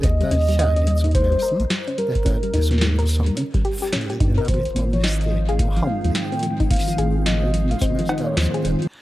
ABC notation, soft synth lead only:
X:1
M:4/4
L:1/16
Q:"Swing 16ths" 1/4=108
K:Ab
V:1 name="Soft synth lead"
e8 c6 B2- | B6 z8 z2 | c3 d e3 f f4 g4 | f4 e3 f e3 d c3 z |]